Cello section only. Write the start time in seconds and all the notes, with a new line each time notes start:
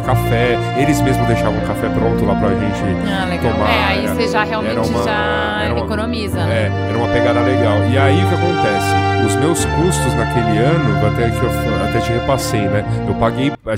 0.03 F4
0.81 D4
1.60 C4
2.00 A#3
2.60 D4
2.80 C4
3.18 C#4
3.97 B3
6.33 D4
7.97 G4
9.58 A4
10.39 F4
11.20 F4
12.42 C4
12.82 A#3
13.22 D4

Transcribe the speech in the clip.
café. Eles mesmos deixavam café pronto lá pra gente Ah, legal. tomar. é, aí Era- você já realmente era uma- já era uma- economiza, né? É, era uma pegada legal. E aí o que acontece? Os meus custos naquele ano, até que eu até te repassei, né? Eu paguei,